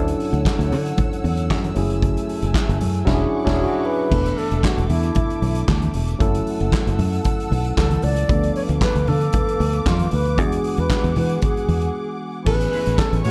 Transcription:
Already playing: D2 F#3 C#4 D4 E4 A4 C#5 F#5 E6
0.08 closed hi-hat
0.20 open hi-hat
0.33 D2, closed hi-hat
0.45 kick, snare, clap, high conga
0.59 D2, closed hi-hat
0.71 D3, open hi-hat, muted conga
0.86 closed hi-hat
0.98 kick, closed hi-hat, muted conga, low conga
1.13 closed hi-hat
1.24 E2, open hi-hat, muted conga
1.37 closed hi-hat
1.50 F#2, kick, snare, clap, high conga
1.64 closed hi-hat, high conga
1.75 F#1 F#3 A3 C#4 E4 G#4 G#5, open hi-hat
1.90 closed hi-hat
2.02 kick, closed hi-hat, muted conga
2.17 closed hi-hat
2.29 open hi-hat
2.42 F#1, closed hi-hat
2.54 kick, snare, clap, high conga
2.69 F#1, closed hi-hat
2.81 F#2, open hi-hat, muted conga, low conga
2.95 closed hi-hat
3.05 E1 F#3 C#4 D4 E4 G#4 F#5 C#6 D6, kick, snare, crash
3.14 G#4
3.45 E1 F#3 C#4 D4 E4, kick, snare, crash
3.54 G#4
3.60 F#4
3.85 B4
4.10 E1 E3 A3 B3 D4 A4 E5 D6, kick, crash, muted conga
4.26 closed hi-hat
4.38 A4, open hi-hat
4.51 E1, closed hi-hat
4.63 F#4, kick, snare, clap, high conga
4.78 E1, closed hi-hat
4.90 E2 E4, open hi-hat, low conga
5.03 closed hi-hat
5.15 kick, closed hi-hat, muted conga, low conga
5.30 closed hi-hat
5.42 B1, open hi-hat, muted conga
5.55 closed hi-hat
5.68 D2, kick, snare, clap, high conga
5.82 closed hi-hat, high conga
5.94 E1, open hi-hat
6.08 closed hi-hat
6.19 F#1 F#3 A3 C#4 E4 A4 F#5 E6, kick, closed hi-hat, muted conga
6.35 closed hi-hat
6.47 open hi-hat
6.60 F#1, closed hi-hat
6.72 kick, snare, clap, high conga
6.87 F#1, closed hi-hat
6.99 F#2, open hi-hat, low conga
7.13 closed hi-hat
7.25 kick, closed hi-hat, muted conga
7.40 closed hi-hat
7.51 B1, open hi-hat, muted conga
7.64 closed hi-hat
7.77 C#2 A4, kick, snare, clap, high conga
7.91 closed hi-hat, high conga
8.02 C#2 D5, open hi-hat
8.16 closed hi-hat
8.28 D2 F3 A3 B3 D4 A4 B4 F5 D6, kick, closed hi-hat, muted conga
8.44 closed hi-hat
8.56 C#5, open hi-hat
8.69 D2, closed hi-hat
8.81 B4, kick, snare, clap, high conga
8.95 D2, closed hi-hat
9.07 D3 A4, open hi-hat, low conga
9.21 closed hi-hat
9.33 kick, closed hi-hat, muted conga, low conga
9.48 closed hi-hat
9.60 D2, open hi-hat, muted conga
9.73 closed hi-hat
9.86 F2 F4, kick, snare, clap, high conga
9.99 closed hi-hat, high conga
10.11 D2 B4, open hi-hat
10.25 closed hi-hat
10.36 E2 E3 G3 B3 D4 F#4 G#4 F#5, kick, closed hi-hat, muted conga
10.43 G#3
10.52 closed hi-hat
10.64 open hi-hat
10.77 E2 B4, closed hi-hat
10.90 kick, snare, clap, high conga
11.04 E2, closed hi-hat
11.16 E3 B4, open hi-hat, low conga
11.30 closed hi-hat
11.42 G#4, kick, closed hi-hat, muted conga
11.57 closed hi-hat
11.68 E2, open hi-hat, muted conga
11.82 closed hi-hat
12.45 A1 E3 A3 B3 C#4 G4 A4 B4 G#5 C#6, kick, crash, muted conga
12.55 G#4
12.61 closed hi-hat
12.72 G#3 E4 B4, open hi-hat
12.86 A1, closed hi-hat
12.98 A4, kick, snare, clap, high conga
13.13 A1, closed hi-hat
13.24 A2 G#3 E4 F#4 C#5, open hi-hat

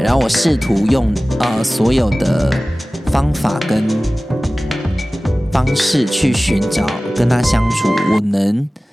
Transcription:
Already playing: A3 E4 G4 B4 C5 D5
0.07 A1, kick, shaker
0.21 A1, finger snap, shaker
0.34 A3 E4 G4 B4 C5 D5, finger snap, high conga, shaker
0.48 D2, kick
0.62 claves, shaker
0.76 high conga, shaker
0.88 C2 C3 A3 D4 E4 C5, kick, shaker
1.16 C2, high conga, shaker
1.29 C3 A3 D4 E4 C5, shaker
1.43 finger snap, shaker
1.57 high conga
1.69 C3 A3 D4 E4 C5, shaker
1.85 G1, shaker
1.98 kick, shaker
2.11 C3 A3 D4 E4 C5, high conga, low conga, claves
2.25 C2, shaker
2.39 C2, shaker
2.51 C3 A3 D4 E4 C5, finger snap, high conga, shaker
2.67 E2
2.80 shaker
2.93 high conga, shaker
3.05 D2 D3 D4 E4 F#4 C5, kick, shaker
3.33 D2, high conga, shaker
3.47 D3 D4 E4 F#4 C5, shaker
3.61 finger snap, shaker
3.75 high conga
3.87 D3 D4 E4 F#4 C5, shaker
4.03 A1, shaker
4.17 shaker
4.28 D3 D4 E4 F#4 C5, high conga, low conga
4.43 D2, kick, shaker
4.58 D2, finger snap, shaker
4.69 D3 D4 E4 F#4 C5, finger snap, high conga, shaker
4.85 F#2, kick
4.98 claves, shaker
5.12 high conga, shaker
5.23 G1 G3 D4 F#4 A4 B4, kick, shaker
5.52 G1, high conga, shaker
5.65 G3 D4 F#4 A4 B4, claves, shaker
5.80 finger snap, shaker
5.93 high conga
6.06 G3 D4 F#4 A4 B4, shaker
6.21 G2, shaker
6.34 kick, shaker
6.47 G3 D4 F#4 A4 B4, high conga, low conga, claves
6.60 G3 D4 F#4 A4 B4, shaker
6.75 D2, claves, shaker
6.88 finger snap, high conga, shaker
7.02 G3 D4 F#4 A4 B4
7.16 B1, shaker
7.30 high conga, shaker
7.42 A1 A3 E4 G4 B4 C5 D5 C6, kick, shaker
7.70 A1, muted conga, high conga, shaker
7.83 A3 E4 G4 A4 C5 D5, shaker
7.97 finger snap, shaker
8.11 high conga

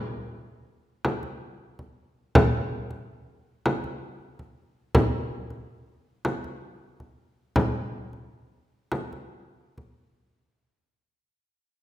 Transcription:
1.05 frame drum
1.23 frame drum
1.79 frame drum
2.35 frame drum
2.91 frame drum
3.66 frame drum
3.84 frame drum
4.39 frame drum
4.95 frame drum
5.50 frame drum
6.25 frame drum
6.44 frame drum
7.00 frame drum
7.56 frame drum
8.13 frame drum
8.92 frame drum
9.12 frame drum
9.78 frame drum

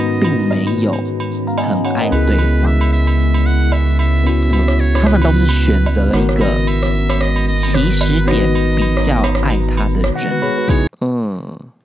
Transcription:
Already playing: G#2 G#3 B3 C#4 D#4 F#4 B4 D#5 A#5
0.13 shaker
0.24 high agogo, shaker
0.40 shaker
0.51 low woodblock, shaker
0.67 high agogo, shaker
0.77 shaker
0.93 high agogo, shaker
1.05 shaker
1.20 high agogo, shaker
1.31 shaker
1.47 F5 A#5, shaker
1.58 D#5 G#5, high agogo, low woodblock, shaker
1.73 shaker
1.85 C#5 F#5, high agogo, shaker
2.00 A#4 D#5, shaker
2.09 C#2 C#3 B3 C#4 E4 B4, high agogo, shaker
2.15 G#4
2.27 shaker
2.38 high agogo, shaker
2.54 shaker
2.65 E5, shaker
2.81 high agogo, shaker
2.92 E5, shaker
3.07 high agogo, shaker
3.19 shaker
3.34 high agogo, shaker
3.46 F#5, shaker
3.62 shaker
3.72 E5, high agogo, low woodblock, shaker
3.88 shaker
3.99 E5, high agogo, shaker
4.15 shaker
4.23 B3 C#4 E4, high agogo, shaker
4.29 F#4
4.42 shaker
4.53 high agogo, shaker
4.68 cross-stick, shaker
4.80 C#5, shaker
4.95 cross-stick, high agogo, shaker
5.06 B4, cross-stick, shaker
5.22 high agogo, shaker
5.33 shaker
5.48 high agogo, shaker
5.60 shaker
5.75 shaker
5.86 high agogo, low woodblock, shaker
6.02 shaker
6.11 G#1 D#3 B3 F#4 A#5, cross-stick, high agogo, shaker
6.16 A#4
6.29 cross-stick, shaker
6.35 E5
6.40 D#5, high agogo, shaker
6.56 shaker
6.67 E5, high agogo, shaker
6.83 cross-stick, shaker
6.94 shaker
7.10 cross-stick, high agogo, shaker
7.21 D#5, cross-stick, shaker
7.36 high agogo, shaker
7.47 D#5, shaker
7.63 high agogo, shaker
7.74 B4, cross-stick, shaker
7.90 shaker
8.01 B4, high agogo, low woodblock, shaker
8.16 shaker
8.25 B3 D#4 F#4 D#5, cross-stick, high agogo, shaker
8.31 B4
8.44 shaker
8.55 high agogo, shaker
8.70 shaker
8.81 high agogo, shaker
8.97 cross-stick, shaker
9.08 shaker
9.24 cross-stick, high agogo, shaker
9.35 cross-stick, shaker
9.50 high agogo, shaker
9.62 shaker
9.77 high agogo, shaker
9.89 shaker
10.04 cross-stick, shaker
10.16 F#4 F#5
10.31 F#4 B4
10.42 G#4 C#5 B5
10.58 F#4 B4
10.68 C#3 B3 D#4 E4 G#4 C#5, kick, high agogo, shaker

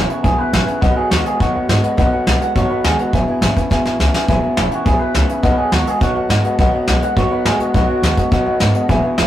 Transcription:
Already playing: E2 C#3 E3 G#3
0.09 E3 G#3 B3 E4 F#4 B4 E5 G#5, muted upright bass stroke, closed hi-hat
0.23 B1 E2 B2 E3 G#3 B3 E4 G#4 B4 E5 G#5, kick, closed hi-hat
0.38 E3 G#3 B3 E4 B4 E5 G#5, muted upright bass stroke
0.53 A1 E2 C#3 E3 G#3 B3 E4 B4 E5 G#5, snare, closed hi-hat
0.67 E3 G#3 B3 E4 B4 E5 G#5, muted upright bass stroke, closed hi-hat
0.81 B1 B2 D#3 F#3 A3 B3 F#4 B4 D#5 F#5, kick, closed hi-hat
0.96 A3 B3 F#4 G#4 B4 D#5 F#5, muted upright bass stroke
1.10 D#2 B2 D#3 G#3 A3 B3 F#4 B4, snare, closed hi-hat
1.25 A3 B3 F#4 G#4 B4 D#5, closed hi-hat
1.40 B1 B2 D#3 F#3 A3 B3 F#4 B4 D#5 F#5, kick, closed hi-hat
1.54 E2 A3 B3 F#4 B4 D#5 F#5
1.69 G#2 B2 D#3 G#3 A3 B3 F#4 B4 D#5, snare, closed hi-hat
1.82 A3 B3 F#4 B4 D#5 F#5, closed hi-hat
1.97 B1 B2 D#3 F#3 A3 B3 F#4 B4 D#5 F#5, kick, closed hi-hat
2.12 A3 B3 F#4 B4 D#5 F#5, muted upright bass stroke
2.26 B1 B2 D#3 G#3 A3 B3 F#4 B4 D#5 F#5, snare, closed hi-hat
2.40 A3 B3 F#4 B4 F#5, muted upright bass stroke, closed hi-hat
2.56 F#2 B2 D#3 F#3 A3 B3 F#4 B4 C#5 D#5 F#5, kick, closed hi-hat
2.69 A3 B3 F#4 B4 D#5 F#5, muted upright bass stroke
2.84 D#2 B2 D#3 G#3 A3 B3 F#4 G#4 B4 D#5 F#5, snare, closed hi-hat
2.98 A3 B3 F#4 B4 D#5 F#5, muted upright bass stroke, closed hi-hat
3.13 E1 E2 B2 E3 G#3 B3 E4 B4 E5 G#5, kick, closed hi-hat
3.28 E3 G#3 B3 E4 B4 E5 G#5, muted upright bass stroke
3.41 G#1 E2 C#3 E3 G#3 B3 E4 B4 E5 G#5, snare, closed hi-hat
3.56 E3 G#3 B3 E4 B4 E5 G#5, kick, closed hi-hat
3.70 E1 E2 B2 E3 G#3 B3 E4 B4 E5 G#5, kick, snare
3.85 A1 E3 G#3 B3 E4 B4 E5 G#5, snare
3.99 C#2 E2 C#3 E3 G#3 B3 E4 B4 E5 G#5, snare
4.14 E3 G#3 B3 E4 B4 E5 G#5, snare
4.28 E1 E2 B2 E3 G#3 B3 E4 B4 E5 G#5, kick, closed hi-hat
4.42 E3 G#3 B3 E4 B4 E5 G#5, muted upright bass stroke
4.57 E1 E2 C#3 E3 G#3 B3 E4 B4 E5 G#5, snare, closed hi-hat
4.71 E3 G#3 B3 E4 F#4 B4 E5 G#5, muted upright bass stroke, closed hi-hat
4.85 B1 E2 B2 E3 G#3 B3 E4 G#4 B4 E5 G#5, kick, closed hi-hat
4.99 E3 G#3 B3 E4 B4 E5 G#5, muted upright bass stroke
5.14 C#2 E2 C#3 E3 G#3 B3 E4 B4 G#5, snare, closed hi-hat
5.28 E3 G#3 B3 E4 B4 E5 G#5, closed hi-hat
5.43 B1 B2 D#3 F#3 A3 B3 F#4 B4 D#5 F#5, kick, closed hi-hat
5.57 A3 B3 F#4 G#4 B4 D#5 F#5, muted upright bass stroke
5.72 D#2 B2 D#3 G#3 A3 B3 F#4 B4 F#5, snare, closed hi-hat
5.86 A3 B3 F#4 G#4 B4 D#5 F#5, muted upright bass stroke, closed hi-hat
6.00 B1 B2 D#3 F#3 A3 B3 F#4 B4 D#5 F#5, kick, closed hi-hat
6.15 E2 A3 B3 F#4 B4 D#5 F#5
6.29 G#2 B2 D#3 G#3 A3 B3 B4 D#5 F#5, snare, closed hi-hat
6.44 A3 B3 F#4 B4 D#5 F#5, muted upright bass stroke, closed hi-hat
6.59 B1 B2 D#3 F#3 A3 B3 F#4 B4 D#5 F#5, kick, closed hi-hat
6.73 A3 B3 F#4 B4 D#5 F#5, muted upright bass stroke
6.87 B1 B2 D#3 G#3 A3 B3 F#4 B4 D#5 F#5, snare, closed hi-hat
7.02 A3 B3 F#4 B4 D#5 F#5, muted upright bass stroke, closed hi-hat
7.16 F#2 B2 D#3 F#3 A3 B3 F#4 B4 C#5 D#5 F#5, kick, closed hi-hat
7.31 A3 B3 F#4 B4 D#5 F#5, muted upright bass stroke
7.45 A2 B2 D#3 G#3 A3 B3 F#4 G#4 B4 D#5, snare, closed hi-hat
7.59 A3 B3 F#4 B4 D#5 F#5, muted upright bass stroke, closed hi-hat
7.74 B1 B2 D#3 F#3 A3 B3 F#4 B4 D#5 F#5, kick, closed hi-hat
7.88 A3 B3 F#4 B4 D#5 F#5, muted upright bass stroke
8.02 D#2 B2 D#3 G#3 A3 B3 F#4 B4 D#5 F#5, snare, closed hi-hat
8.16 A3 B3 F#4 B4 D#5 F#5, muted upright bass stroke, kick, closed hi-hat
8.31 B1 B2 D#3 F#3 A3 B3 F#4 B4 D#5 F#5, kick, closed hi-hat
8.46 E2 A3 B3 F#4 B4 D#5 F#5
8.59 G#2 B2 D#3 G#3 A3 B3 F#4 B4 F#5, snare, closed hi-hat
8.74 A3 B3 F#4 B4 D#5 F#5, muted upright bass stroke, closed hi-hat
8.89 E1 E2 B2 E3 G#3 B3 E4 B4 E5 G#5, kick, closed hi-hat
9.03 E3 G#3 B3 E4 B4 E5 G#5, muted upright bass stroke
9.18 E1 E2 C#3 E3 G#3 B3 E4 B4 G#5, snare, closed hi-hat

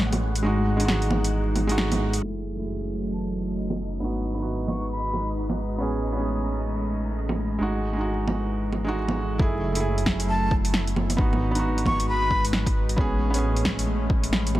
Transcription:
Already playing: A1 G#3 A3 B3 C#4 F#4 G#4 F#5
0.13 closed hi-hat, low bongo
0.36 closed hi-hat
0.43 G#1 E3 G#3 D#4 F#4
0.77 G#3 D#4, closed hi-hat
0.85 F#4, snare
1.02 closed hi-hat
1.10 low bongo
1.24 closed hi-hat
1.56 closed hi-hat, low bongo
1.67 G#3 D#4, closed hi-hat
1.72 F#4
1.78 snare
1.92 closed hi-hat, low bongo
2.13 closed hi-hat
2.21 F#1 E3 F#3 A3 C#4 D#4 E4 D#5
2.26 G#4
2.55 A3 E4
2.63 G#4
3.13 A5
3.70 low bongo
4.00 G#1 G#3 B3 D#4 F#4 B4
4.04 F#4
4.34 B3
4.38 D#4 F#4
4.68 C#6, low bongo
4.91 B5
5.13 low bongo
5.50 low bongo
5.78 A1 A3 B3 C#4 G#4
6.13 B3 C#4
6.20 G#4
7.29 low bongo
7.59 G#1 E3 G#3 D#4 F#4
7.93 G#3 D#4
8.01 F#4
8.27 low bongo
8.72 low bongo
8.84 G#3 D#4 F#4
9.08 low bongo
9.38 F#1 F#3 A3 C#4 E4 G#4, kick
9.72 A3, closed hi-hat
9.77 E4 G#4
9.98 closed hi-hat
10.06 kick, snare
10.20 closed hi-hat
10.29 A5
10.51 kick
10.65 closed hi-hat
10.74 snare
10.87 closed hi-hat
10.96 low bongo
11.10 closed hi-hat, low bongo
11.17 G#1 G#3 B3 D#4 F#4 B4, kick
11.33 low bongo
11.51 B3 D#4, closed hi-hat
11.59 F#4
11.78 closed hi-hat
11.86 C#6, kick, low bongo
12.00 closed hi-hat
12.09 B5
12.31 kick
12.45 closed hi-hat
12.53 snare
12.66 kick, closed hi-hat
12.89 closed hi-hat
12.96 A1 A3 B3 C#4, kick
13.01 G#4
13.30 B3 C#4, closed hi-hat
13.39 G#4
13.56 closed hi-hat
13.65 kick, snare
13.79 closed hi-hat
14.10 kick
14.24 closed hi-hat
14.33 snare
14.47 closed hi-hat
14.55 low bongo

